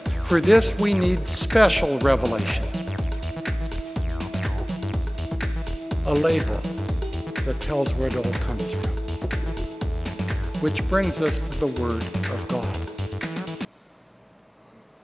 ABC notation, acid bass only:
X:1
M:4/4
L:1/16
Q:"Swing 16ths" 1/4=123
K:Em
V:1 name="Acid bass" clef=bass
E,,2 G,, G,,2 E,, E, G,, E,, z E,, E, z E, E,,, z | E,,2 G,, G,,2 E,, E, G,, E,, z E,, E, z E, E,,, z | E,,2 G,, G,,2 E,, E, G,, E,, z E,, E, z E, E,,, z | E,,2 G,, G,,2 E,, E, G,, E,, z E,, E, z E, E,,, z |
E,,2 G,, G,,2 E,, E, G,, E,, z E,, E, z E, E,,, z | E,,2 G,, G,,2 E,, E, G,, E,, z E,, E, z E, E,,, z | E,,2 G,, G,,2 E,, E, G,, E,, z G,, G,, E, G, E, z |]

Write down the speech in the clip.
For this, we need special revelation a label that tells where it all comes from. Which brings us to the Word of God.